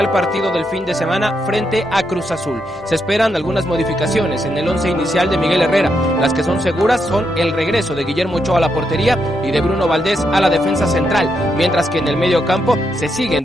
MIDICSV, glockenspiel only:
0, 0, Header, 1, 2, 480
1, 0, Start_track
1, 0, Key_signature, 0, "major"
1, 0, Tempo, 614125
1, 694, Time_signature, 2, 2, 24, 8
1, 1182, Tempo, 640342
1, 2622, Tempo, 610998
1, 8862, Tempo, 630915
1, 10396, End_track
2, 0, Start_track
2, 0, Title_t, "Glockenspiel"
2, 0, Program_c, 0, 9
2, 2623, Note_on_c, 0, 84, 49
2, 2849, Note_off_c, 0, 84, 0
2, 2869, Note_on_c, 0, 93, 59
2, 3092, Note_off_c, 0, 93, 0
2, 3116, Note_on_c, 0, 91, 46
2, 3560, Note_off_c, 0, 91, 0
2, 3585, Note_on_c, 0, 89, 69
2, 3809, Note_off_c, 0, 89, 0
2, 3829, Note_on_c, 0, 88, 64
2, 4050, Note_off_c, 0, 88, 0
2, 4072, Note_on_c, 0, 86, 66
2, 4508, Note_off_c, 0, 86, 0
2, 4540, Note_on_c, 0, 84, 68
2, 4757, Note_off_c, 0, 84, 0
2, 4773, Note_on_c, 0, 93, 72
2, 4993, Note_off_c, 0, 93, 0
2, 5013, Note_on_c, 0, 91, 55
2, 5233, Note_off_c, 0, 91, 0
2, 5247, Note_on_c, 0, 89, 57
2, 5473, Note_off_c, 0, 89, 0
2, 5493, Note_on_c, 0, 88, 51
2, 6192, Note_off_c, 0, 88, 0
2, 6469, Note_on_c, 0, 84, 52
2, 6692, Note_off_c, 0, 84, 0
2, 6712, Note_on_c, 0, 93, 57
2, 6935, Note_off_c, 0, 93, 0
2, 6952, Note_on_c, 0, 91, 47
2, 7399, Note_off_c, 0, 91, 0
2, 7435, Note_on_c, 0, 89, 59
2, 7654, Note_off_c, 0, 89, 0
2, 7679, Note_on_c, 0, 88, 62
2, 7894, Note_off_c, 0, 88, 0
2, 7905, Note_on_c, 0, 86, 63
2, 8349, Note_off_c, 0, 86, 0
2, 8378, Note_on_c, 0, 84, 78
2, 8601, Note_off_c, 0, 84, 0
2, 8609, Note_on_c, 0, 93, 74
2, 8837, Note_off_c, 0, 93, 0
2, 8845, Note_on_c, 0, 91, 62
2, 9071, Note_off_c, 0, 91, 0
2, 9089, Note_on_c, 0, 86, 68
2, 9315, Note_off_c, 0, 86, 0
2, 9330, Note_on_c, 0, 84, 55
2, 10028, Note_off_c, 0, 84, 0
2, 10297, Note_on_c, 0, 84, 57
2, 10396, Note_off_c, 0, 84, 0
2, 10396, End_track
0, 0, End_of_file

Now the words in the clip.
el partido del fin de semana frente a Cruz Azul. Se esperan algunas modificaciones en el once inicial de Miguel Herrera. Las que son seguras son el regreso de Guillermo Ochoa a la portería y de Bruno Valdés a la defensa central, mientras que en el medio campo se siguen